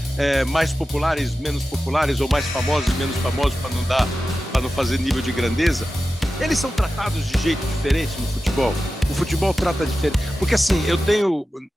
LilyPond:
<<
  \new Staff \with { instrumentName = "Picked electric bass" } { \clef bass \time 4/4 \key c \minor \tempo 4 = 107 c,8 c,8 c,8 c,8 bes,,8 c,8 e,8 c,8 | \key des \lydian f,,8 f,,8 f,,8 f,,8 f,,8 f,,8 f,,4 | f,,8 f,,8 f,,8 f,,8 f,,8 f,,8 g,,4 | aes,,8 aes,,8 aes,,8 aes,,8 aes,,8 aes,,8 aes,,4 |
des,8 des,8 des,8 des,8 des,8 des,8 ees,4 | }
  \new DrumStaff \with { instrumentName = "Drums" } \drummode { \time 4/4 hh8 hh16 hh16 hh8 hh8 hh8 hh16 hh16 hh8 hh16 hh16 | <cymc bd>8 hho8 <hho bd sn>8 hho8 <hho bd>8 hho8 <hho bd sn>8 <hho sn>8 | <hho bd>8 hho8 <hho bd sn>8 hho8 <hho bd>8 hho8 <hho bd sn>8 <hho sn>8 | <hho bd>8 hho8 <hho bd sn>8 hho8 <hho bd>8 hho8 <hho bd sn>8 <hho sn>8 |
<hho bd>8 hho8 <hho bd sn>8 hho8 <hho bd>8 hho8 <hho bd sn>8 hho8 | }
>>